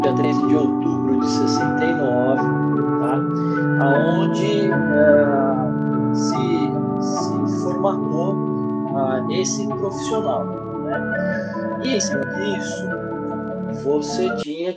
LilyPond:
<<
  \new Staff \with { instrumentName = "Pipe organ" } { \time 3/4 \key d \major \tempo 4 = 76 << { fis'8 g'4 a'8 b'4 | fis'8 a'4 b'8 cis''4 | b'8 a'4 a'8 g'4 | fis'2~ fis'8 r8 |
fis'8 a'4 b'16 d''16 cis''4 | b'4 a'4.~ a'16 bes'16 | } \\ { <b d'>2 <b d'>4 | d'2 <a e'>4 | <a d'>2 <b d'>4 | <a d'>2 <a cis'>4 |
r2. | r2. | } >> }
  \new Staff \with { instrumentName = "Pipe organ" } { \clef bass \time 3/4 \key d \major << { b,8 g,8 fis,8 a,8 g,8 b,8 | d8 cis8 e8 d8 e8 cis8 | fis,8 b,8 d8 b,8 g,8 g8 | a,8 cis8 d8 b,8 a,8 cis8 |
d,16 d'16 a16 fis16 a,16 d'16 a16 fis16 cis,16 e'16 a16 g16 | d,16 d'16 a16 fis16 a,16 d'16 a16 fis16 d,16 d'16 bes16 g16 | } \\ { b,,8 r4. g,,8 r8 | d,8 r4. e,8 r8 | fis,,8 r4. g,,8 r8 | a,,8 r4. a,,8 r8 |
d,,2 cis,,4 | d,,2 d,,4 | } >> }
>>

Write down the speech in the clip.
dia 13 de outubro de 69, tá? aonde é, se, se formatou uh, esse profissional, né? E em cima disso, você tinha